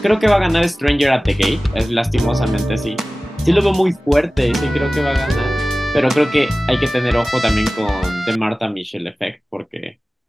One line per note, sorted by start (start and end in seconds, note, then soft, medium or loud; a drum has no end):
0.00 2.13 G3 medium
0.00 2.14 D4 medium
0.00 2.15 F4 medium
0.00 2.16 G#4 medium
0.00 2.17 B4 medium
0.11 muted fingered electric bass stroke soft
0.26 0.60 G#1 medium
0.26 closed hi-hat medium
0.49 snare soft
0.49 closed hi-hat soft
0.63 closed hi-hat medium
0.88 kick medium
1.01 muted fingered electric bass stroke soft
1.01 closed hi-hat medium
1.25 1.76 G1 medium
1.25 kick medium
1.25 snare soft
1.42 snare medium
1.42 clap medium
1.42 closed hi-hat medium
1.65 kick medium
1.80 muted fingered electric bass stroke soft
1.80 kick medium
1.80 closed hi-hat medium
2.06 2.18 G#1 medium
2.15 4.46 C3 medium
2.15 4.48 C4 medium
2.15 kick loud
2.19 2.78 C2 medium
2.19 4.49 D#4 medium
2.19 4.50 A4 medium
2.19 closed hi-hat medium
2.25 4.51 D5 medium
2.45 snare soft
2.58 closed hi-hat medium
2.82 muted fingered electric bass stroke soft
2.82 closed hi-hat soft
2.98 snare medium
2.98 clap medium
2.98 closed hi-hat medium
3.23 muted fingered electric bass stroke soft
3.38 3.73 D2 medium
3.38 closed hi-hat medium
3.61 snare soft
3.61 closed hi-hat soft
3.74 closed hi-hat medium
4.12 muted fingered electric bass stroke soft
4.12 kick medium
4.12 closed hi-hat medium
4.37 4.51 C2 medium
4.37 kick medium
4.37 snare soft
4.37 closed hi-hat soft
4.49 5.30 D3 medium
4.49 5.30 A3 medium
4.49 5.31 C4 medium
4.49 4.56 A#4 medium
4.54 5.31 E4 soft
4.54 5.30 F#4 medium
4.54 4.62 A4 soft
4.54 5.33 B4 medium
4.54 snare medium
4.54 clap medium
4.54 closed hi-hat medium
4.63 5.35 B4 medium
4.93 closed hi-hat soft
5.16 kick medium
5.16 snare soft
5.16 closed hi-hat soft
5.27 8.35 G3 medium
5.27 8.35 D4 soft
5.27 kick medium
5.31 5.90 G1 medium
5.31 8.35 F#4 medium
5.31 8.35 A4 soft
5.31 6.06 D5 medium
5.31 closed hi-hat medium
5.36 8.35 B4 medium
5.57 snare soft
5.70 closed hi-hat medium
5.96 muted fingered electric bass stroke soft
6.04 6.12 F#5 medium
6.10 6.73 E5 medium
6.10 snare loud
6.10 clap medium
6.10 closed hi-hat medium
6.35 muted fingered electric bass stroke soft
6.49 6.84 A1 medium
6.49 closed hi-hat medium
6.71 7.11 D5 medium
6.86 closed hi-hat medium
7.10 7.25 E5 medium
7.10 kick medium
7.24 7.83 E5 loud
7.24 muted fingered electric bass stroke soft
7.24 closed hi-hat soft
7.49 7.63 G1 medium
7.49 kick medium
7.49 closed hi-hat soft
7.66 snare medium
7.66 clap medium
7.66 closed hi-hat medium
7.83 7.89 E5 medium
7.87 8.05 D5 medium
7.87 kick medium
8.03 8.35 F5 medium
8.03 kick medium
8.03 closed hi-hat medium
8.30 snare soft